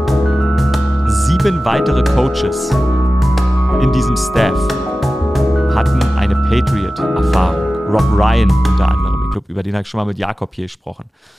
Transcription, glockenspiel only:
0.26 0.39 F#6 medium
0.40 1.03 E6 medium
1.05 1.68 E6 medium
1.73 2.68 D#6 medium
2.73 3.20 C#6 medium
3.23 3.36 B5 medium
3.39 3.54 D#6 medium
3.57 3.68 C#6 medium
3.69 3.99 C#6 medium
4.04 4.33 D#6 medium
4.35 4.83 C#6 medium
5.56 5.68 F#6 medium
5.69 6.31 E6 medium
6.35 6.97 E6 medium
6.99 7.95 D#6 medium
7.98 8.47 C#6 medium
8.50 8.64 B5 medium
8.66 8.81 D#6 medium
8.82 8.96 C#6 medium
8.98 9.28 C#6 medium

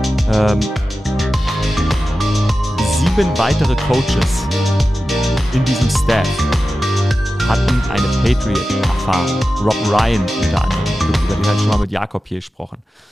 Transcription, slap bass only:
0.00 0.58 C2 loud
0.76 0.99 G2 loud
1.05 1.16 C2 medium
1.19 1.31 C2 medium
1.34 1.68 G#1 loud
1.77 2.21 D#2 medium
2.21 2.78 G#2 medium
2.78 3.35 D#2 medium
3.50 3.62 G#1 loud
3.65 3.99 G1 loud
4.08 4.51 A#1 medium
4.51 5.09 G2 loud
5.09 5.66 A#1 medium
5.81 5.92 G1 loud
5.95 6.30 G1 loud
6.39 6.82 D2 medium
6.82 7.41 G2 loud
7.40 7.86 B1 medium
7.97 8.55 C2 loud
8.70 9.13 G2 medium
9.13 9.70 C3 loud
9.70 10.28 G2 medium
10.42 10.54 D#2 loud
10.57 10.91 G#1 loud
11.00 11.43 D#2 medium
11.43 11.83 G#2 medium

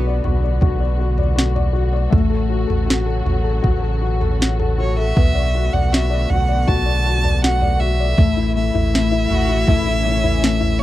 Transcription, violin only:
4.80 4.97 C#5 medium
4.99 5.75 E5 loud
5.73 5.94 F#5 medium
5.93 6.32 E5 medium
6.30 6.69 F#5 loud
6.68 7.44 A5 loud
7.42 7.82 F#5 loud
7.80 8.55 E5 loud
8.56 10.81 E5 loud
10.79 10.83 C#5 loud

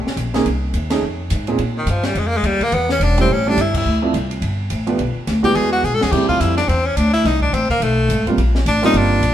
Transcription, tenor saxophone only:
1.78 1.92 D#3 medium
1.90 2.07 F3 medium
2.06 2.20 G3 medium
2.18 2.29 G#3 medium
2.27 2.39 A#3 medium
2.37 2.47 G#3 medium
2.46 2.65 G3 medium
2.63 2.76 A#3 medium
2.74 2.90 B3 medium
2.92 3.05 C#4 medium
3.03 3.19 D4 medium
3.21 3.34 C4 medium
3.33 3.50 C#4 medium
3.49 3.62 D4 loud
3.61 3.76 E4 medium
3.77 4.02 E4 medium
5.45 5.57 G4 medium
5.56 5.72 G#4 medium
5.72 5.86 F#4 medium
5.85 5.96 G#4 medium
5.94 6.04 A4 loud
6.03 6.13 G#4 medium
6.12 6.28 G4 medium
6.29 6.42 F4 medium
6.41 6.57 E4 medium
6.57 6.70 D4 medium
6.69 6.88 C4 medium
6.86 6.99 C#4 medium
6.97 7.13 D4 medium
7.13 7.27 E4 loud
7.26 7.42 D#4 medium
7.42 7.55 D4 medium
7.54 7.70 C4 medium
7.71 7.84 A#3 medium
7.83 8.27 A3 medium
8.68 8.83 D4 medium
8.85 8.98 D#4 loud
8.97 9.34 D4 medium

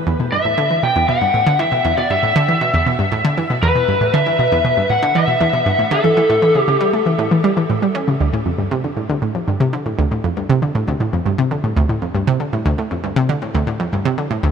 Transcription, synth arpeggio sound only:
0.07 0.16 E2 medium
0.20 0.28 B2 medium
0.32 0.38 G2 medium
0.45 0.54 A2 medium
0.58 0.70 D3 medium
0.70 0.79 E3 medium
0.83 0.92 B2 medium
0.96 1.05 E2 medium
1.08 1.17 B2 medium
1.21 1.27 G2 medium
1.34 1.43 A2 medium
1.47 1.59 D3 loud
1.59 1.68 E3 medium
1.72 1.81 B2 medium
1.85 1.93 E2 loud
1.97 2.06 B2 medium
2.10 2.15 G2 medium
2.23 2.32 A2 medium
2.36 2.48 D3 loud
2.48 2.57 E3 medium
2.61 2.70 B2 medium
2.74 2.82 E2 loud
2.86 2.95 B2 medium
2.99 3.04 G2 medium
3.12 3.21 A2 medium
3.25 3.37 D3 loud
3.37 3.46 E3 medium
3.50 3.59 B2 medium
3.63 3.71 E2 loud
3.75 3.84 B2 medium
3.88 3.93 G2 medium
4.01 4.10 A2 medium
4.14 4.26 D3 loud
4.26 4.35 E3 medium
4.39 4.48 B2 medium
4.52 4.61 E2 loud
4.65 4.73 B2 medium
4.77 4.82 G2 medium
4.90 4.99 A2 medium
5.03 5.15 D3 loud
5.15 5.24 E3 medium
5.28 5.37 B2 medium
5.41 5.49 E2 loud
5.53 5.62 B2 medium
5.66 5.71 G2 medium
5.79 5.88 A2 medium
5.91 6.04 D3 loud
6.04 6.13 E3 medium
6.17 6.26 E3 medium
6.30 6.38 A2 loud
6.42 6.51 E3 medium
6.55 6.60 C#3 medium
6.68 6.77 C#3 medium
6.81 6.93 G3 loud
6.93 7.02 A3 medium
7.06 7.15 E3 medium
7.19 7.27 A2 loud
7.31 7.40 E3 medium
7.44 7.53 G3 loud
7.57 7.66 E3 medium
7.70 7.78 A2 medium
7.82 7.88 G3 medium
7.95 8.07 C#4 medium
8.08 8.16 C#3 medium
8.20 8.29 D2 loud
8.33 8.42 A2 medium
8.46 8.51 F2 medium
8.58 8.67 G2 medium
8.71 8.83 C3 loud
8.84 8.93 D3 medium
8.97 9.05 A2 medium
9.09 9.18 D2 loud
9.22 9.31 A2 medium
9.35 9.40 F2 medium
9.48 9.56 G2 medium
9.60 9.72 C3 loud
9.73 9.82 D3 medium
9.86 9.94 A2 medium
9.99 10.07 D2 loud
10.11 10.20 A2 medium
10.24 10.29 F2 medium
10.37 10.45 G2 medium
10.49 10.61 C3 loud
10.62 10.71 D3 medium
10.75 10.84 A2 medium
10.87 10.96 D2 medium
11.00 11.09 A2 medium
11.13 11.18 F2 medium
11.26 11.34 G2 medium
11.38 11.50 C3 loud
11.51 11.60 D3 medium
11.64 11.72 A2 medium
11.77 11.85 D2 loud
11.89 11.98 A2 medium
12.02 12.07 F2 medium
12.15 12.23 G2 medium
12.27 12.39 C3 loud
12.40 12.49 D3 medium
12.53 12.61 A2 medium
12.65 12.74 D2 loud
12.78 12.87 A2 medium
12.91 12.96 F2 medium
13.04 13.12 G2 medium
13.16 13.28 C3 loud
13.29 13.38 D3 medium
13.42 13.50 A2 medium
13.55 13.63 D2 loud
13.67 13.76 A2 medium
13.80 13.85 F2 medium
13.93 14.01 G2 medium
14.05 14.17 C3 loud
14.18 14.27 D3 medium
14.31 14.39 A2 medium
14.43 14.51 D2 loud

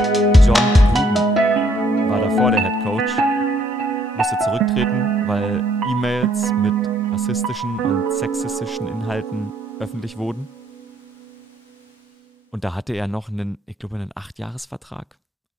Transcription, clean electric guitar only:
0.00 0.96 G#3 medium
0.00 1.16 B3 medium
0.00 0.55 B5 medium
0.96 1.36 B5 medium
1.36 2.58 B3 medium
1.56 2.78 C#4 medium
2.57 3.79 A5 loud
2.98 4.20 B3 medium
3.18 4.40 C#4 medium
4.20 4.60 A5 medium
4.60 5.82 G#3 loud
4.81 6.02 B3 medium
5.82 7.04 B5 medium
6.23 7.44 G#3 medium
6.43 7.64 B3 medium
7.44 7.85 B5 medium
7.78 12.47 B3 medium
7.85 12.53 C#4 medium
7.90 12.58 A4 medium

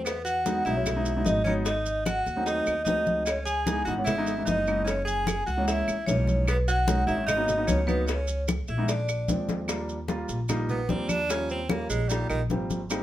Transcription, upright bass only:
0.00 0.60 E2 medium
0.66 1.22 B1 medium
1.26 2.21 G#1 medium
2.26 2.64 D#2 medium
2.67 2.85 D#2 medium
2.87 3.81 C#2 medium
3.87 4.43 G#1 medium
4.47 5.41 F#1 loud
5.48 5.85 C#2 medium
5.88 6.06 C#2 medium
6.08 7.02 B1 loud
7.07 7.64 G#1 medium
7.68 8.63 C#2 loud
8.69 9.25 A#1 loud
9.28 10.23 D#2 loud
10.29 10.86 A#1 medium
10.89 11.84 D#2 loud
11.90 12.27 A#1 medium
12.30 12.49 A#1 medium
12.50 13.02 G#1 medium

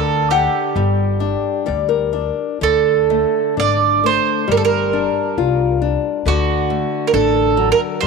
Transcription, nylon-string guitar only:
0.00 0.73 D3 medium
0.31 0.75 F#5 medium
0.76 1.65 G3 medium
1.20 1.65 D4 soft
1.66 2.11 G3 soft
1.66 1.88 D5 soft
1.89 2.56 A#4 medium
2.13 2.59 D4 soft
2.61 4.44 D3 medium
3.10 3.55 A3 soft
3.57 4.02 D4 soft
4.04 4.47 A3 soft
4.48 6.20 G3 medium
4.93 5.35 D4 soft
5.38 5.80 F4 soft
5.82 6.24 D4 soft
6.26 7.99 D3 medium
6.70 7.12 A3 soft
7.14 7.56 D4 medium
7.57 8.00 F#3 soft
8.02 8.07 G3 medium

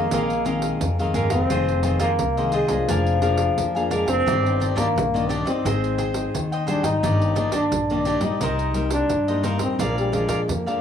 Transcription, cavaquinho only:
0.00 0.11 A#4 soft
0.00 0.10 D#5 soft
0.12 0.44 G#4 medium
0.12 0.44 A#4 medium
0.12 0.45 D#5 medium
0.12 0.45 F5 medium
0.45 0.96 G#4 medium
0.45 0.97 A#4 medium
0.45 0.97 D#5 medium
0.45 0.97 F5 medium
1.00 1.14 A#4 soft
1.00 1.14 D#5 soft
1.00 1.14 F5 soft
1.14 1.31 G#4 medium
1.14 1.31 A#4 medium
1.14 1.31 D#5 medium
1.14 1.29 F5 medium
1.31 1.49 A#4 soft
1.31 1.48 D#5 soft
1.31 1.48 F5 soft
1.50 1.82 F4 medium
1.50 1.83 G#4 medium
1.50 1.83 C5 medium
1.50 1.84 D#5 medium
1.84 1.99 F4 soft
1.84 1.99 G#4 soft
1.84 1.99 C5 soft
1.84 2.00 D#5 medium
2.00 2.10 F4 medium
2.00 2.10 G#4 medium
2.00 2.10 C5 medium
2.00 2.11 D#5 medium
2.37 2.52 G#4 soft
2.37 2.52 C5 medium
2.37 2.53 D#5 soft
2.53 2.69 F4 medium
2.53 2.70 G#4 medium
2.53 2.69 C5 medium
2.53 2.68 D#5 medium
2.69 2.87 G#4 soft
2.69 2.87 C5 soft
2.69 2.86 D#5 medium
2.89 3.20 D4 medium
2.89 3.21 A#4 medium
2.89 3.22 F5 medium
2.89 3.22 G#5 medium
3.22 3.73 D4 medium
3.22 3.73 A#4 medium
3.22 3.73 F5 medium
3.22 3.74 G#5 medium
3.75 3.90 A#4 soft
3.75 3.90 F5 soft
3.75 3.91 G#5 soft
3.91 4.07 D4 medium
3.91 4.07 A#4 medium
3.91 4.06 F5 medium
3.91 4.05 G#5 medium
4.06 4.25 A#4 soft
4.06 4.24 F5 soft
4.06 4.24 G#5 soft
4.26 4.60 G4 medium
4.26 4.60 D5 medium
4.26 4.60 D#5 medium
4.60 4.74 D4 soft
4.60 4.75 G4 soft
4.60 4.76 D5 medium
4.60 4.75 D#5 soft
4.76 4.86 D4 medium
4.76 4.87 G4 medium
4.76 4.87 D5 medium
4.76 4.86 D#5 medium
5.14 5.28 G4 soft
5.14 5.30 D5 medium
5.14 5.29 D#5 soft
5.29 5.46 D4 medium
5.29 5.46 G4 medium
5.29 5.45 D5 medium
5.29 5.45 D#5 medium
5.46 5.63 G4 soft
5.46 5.63 D5 medium
5.46 5.63 D#5 medium
5.65 5.97 G#4 medium
5.65 5.97 C5 medium
5.65 5.98 D#5 medium
5.65 5.99 G5 medium
5.98 6.49 G#4 medium
5.98 6.50 C5 medium
5.98 6.50 D#5 medium
5.98 6.50 G5 medium
6.52 6.66 C5 soft
6.52 6.67 D#5 soft
6.52 6.67 G5 medium
6.67 6.84 G#4 medium
6.67 6.84 C5 medium
6.67 6.83 D#5 medium
6.67 6.82 G5 medium
6.83 7.01 C5 soft
6.83 7.01 D#5 soft
6.83 7.01 G5 medium
7.03 7.35 G4 medium
7.03 7.36 D5 medium
7.03 7.36 D#5 medium
7.35 7.51 D4 medium
7.35 7.52 G4 soft
7.35 7.52 D5 soft
7.35 7.52 D#5 medium
7.53 7.63 D4 medium
7.53 7.63 G4 medium
7.53 7.63 D5 medium
7.53 7.63 D#5 medium
7.91 8.05 G4 soft
7.91 8.06 D5 medium
7.91 8.06 D#5 soft
8.06 8.22 D4 medium
8.06 8.22 G4 medium
8.06 8.20 D5 medium
8.06 8.21 D#5 medium
8.21 8.40 G4 soft
8.21 8.39 D5 soft
8.21 8.39 D#5 soft
8.42 8.75 D#4 medium
8.42 8.74 A#4 medium
8.42 8.75 C5 medium
8.42 8.76 D#5 medium
8.75 9.26 A#4 medium
8.75 9.26 C5 medium
9.28 9.43 A#4 soft
9.28 9.43 C5 soft
9.28 9.44 D#5 soft
9.43 9.60 D#4 medium
9.43 9.59 A#4 medium
9.43 9.58 C5 medium
9.43 9.57 D#5 medium
9.59 9.77 A#4 soft
9.59 9.77 C5 soft
9.59 9.76 D#5 soft
9.79 10.11 G#4 medium
9.79 10.12 A#4 medium
9.79 10.13 D5 medium
9.79 10.12 F5 medium
10.12 10.27 G#4 medium
10.12 10.27 A#4 soft
10.12 10.28 D5 medium
10.12 10.28 F5 medium
10.28 10.39 G#4 medium
10.28 10.39 A#4 medium
10.28 10.40 D5 medium
10.28 10.39 F5 medium
10.66 10.81 A#4 soft
10.66 10.81 D5 soft
10.66 10.81 F5 medium

